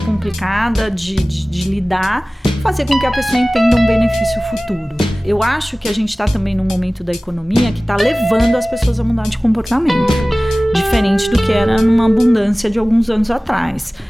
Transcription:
0.00 1.14 E2 medium
0.00 0.31 B4 medium
0.34 closed hi-hat medium
0.75 kick medium
0.75 snare soft
0.75 closed hi-hat medium
1.17 2.41 D2 medium
1.17 kick loud
1.17 closed hi-hat medium
1.61 closed hi-hat medium
2.03 closed hi-hat soft
2.44 3.68 C#2 medium
2.44 snare medium
2.44 closed hi-hat medium
2.87 closed hi-hat medium
2.92 3.11 B5 medium
3.13 3.32 G#5 medium
3.30 snare soft
3.30 closed hi-hat medium
3.35 3.53 F#5 medium
3.56 3.74 E5 medium
3.71 4.96 B1 medium
3.71 kick medium
3.71 closed hi-hat medium
3.77 6.25 E5 medium
4.13 closed hi-hat soft
4.56 closed hi-hat medium
4.99 6.23 F#1 medium
4.99 snare medium
4.99 closed hi-hat medium
5.42 closed hi-hat medium
5.85 snare soft
5.85 closed hi-hat medium
6.27 7.51 G#1 medium
6.27 kick medium
6.27 closed hi-hat medium
6.70 closed hi-hat medium
7.13 closed hi-hat soft
7.54 8.77 A1 medium
7.54 snare loud
7.54 closed hi-hat medium
7.98 8.81 E5 medium
7.98 closed hi-hat medium
8.40 kick medium
8.40 snare soft
8.40 closed hi-hat soft
8.82 10.05 B1 medium
8.82 kick medium
8.82 closed hi-hat medium
9.25 closed hi-hat soft
9.66 closed hi-hat medium
9.90 10.29 B4 medium
10.08 11.32 C#2 medium
10.08 snare medium
10.08 closed hi-hat medium
10.32 10.72 A4 medium
10.51 closed hi-hat medium
10.75 11.35 G4 medium
10.93 kick medium
10.93 closed hi-hat medium
11.35 12.39 F#2 medium
11.35 12.39 A4 medium
11.35 kick loud
11.35 closed hi-hat medium
11.78 closed hi-hat medium
12.20 closed hi-hat soft

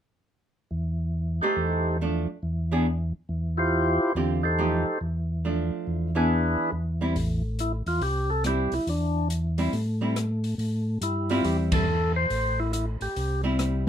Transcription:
0.71 1.41 E2 medium
1.42 1.98 A3 medium
1.42 1.97 D#4 soft
1.42 1.98 D#4 medium
1.42 1.97 G4 soft
1.42 1.98 G4 medium
1.42 1.98 A4 soft
1.42 1.98 C5 soft
1.57 2.27 E2 medium
2.01 2.26 F3 soft
2.01 2.26 A3 medium
2.01 2.26 D4 medium
2.43 3.13 E2 medium
2.72 2.85 E3 medium
2.72 2.85 B3 medium
2.72 2.86 D4 medium
2.72 2.86 G#4 medium
3.29 3.99 E2 medium
3.57 4.12 E4 medium
3.57 4.13 F4 medium
3.57 4.13 G4 medium
3.57 4.13 C5 medium
4.15 4.85 E2 medium
4.15 4.41 D3 medium
4.15 4.41 C4 medium
4.15 4.41 F4 medium
4.15 4.41 G4 medium
4.43 4.98 D#4 medium
4.43 4.98 G4 medium
4.43 4.99 A4 medium
4.43 4.99 C5 medium
4.58 4.83 F3 medium
4.58 4.83 A3 medium
4.58 4.84 D#4 medium
4.58 4.84 G4 medium
5.01 5.71 E2 medium
5.45 6.10 F3 soft
5.45 6.10 A3 soft
5.45 6.10 D4 medium
5.87 6.57 E2 medium
6.15 6.70 E3 medium
6.15 6.70 B3 medium
6.15 6.70 D4 medium
6.15 6.71 D4 medium
6.15 6.70 E4 medium
6.15 6.70 G#4 medium
6.15 6.71 G#4 medium
6.15 6.71 B4 medium
6.72 7.42 E2 medium
7.01 7.14 G3 medium
7.01 7.15 C4 medium
7.01 7.15 E4 medium
7.16 7.82 A1 medium
7.16 open hi-hat soft
7.59 7.72 E4 medium
7.59 closed hi-hat soft
7.86 8.01 E2 medium
7.86 8.03 F4 medium
7.86 open hi-hat soft
8.01 8.68 C2 medium
8.01 8.31 G4 medium
8.01 open hi-hat soft
8.30 8.44 A4 loud
8.44 8.70 G3 medium
8.44 8.70 C4 medium
8.44 8.71 E4 medium
8.44 8.74 G4 medium
8.44 cross-stick medium
8.44 closed hi-hat soft
8.72 8.80 C2 soft
8.72 8.89 E4 medium
8.72 open hi-hat soft
8.87 9.69 E2 medium
8.87 9.28 D4 medium
8.87 open hi-hat soft
9.30 closed hi-hat soft
9.58 9.72 G3 medium
9.58 9.72 C4 medium
9.58 9.72 E4 medium
9.58 open hi-hat soft
9.73 10.55 A2 medium
9.73 open hi-hat soft
10.01 10.15 G3 medium
10.01 10.15 C4 medium
10.01 10.15 E4 medium
10.16 cross-stick medium
10.16 closed hi-hat medium
10.44 open hi-hat soft
10.58 10.98 A2 medium
10.58 open hi-hat soft
11.01 11.41 G2 medium
11.01 11.31 E4 medium
11.01 closed hi-hat medium
11.29 11.85 G3 medium
11.29 11.85 C4 medium
11.29 11.85 E4 medium
11.29 11.45 F4 medium
11.29 open hi-hat soft
11.44 12.26 E2 medium
11.44 11.57 G4 medium
11.44 open hi-hat soft
11.72 12.13 A4 medium
11.72 kick medium
11.72 ride medium
12.16 12.60 C5 medium
12.30 12.97 A1 medium
12.30 open hi-hat soft
12.60 12.72 E4 medium
12.73 12.86 E4 medium
12.73 closed hi-hat soft
13.01 13.08 A1 soft
13.01 13.42 G4 medium
13.01 open hi-hat soft
13.16 13.89 C2 medium
13.16 open hi-hat soft
13.44 13.84 G3 medium
13.44 13.84 C4 medium
13.44 13.84 E4 medium
13.59 cross-stick medium
13.59 closed hi-hat medium

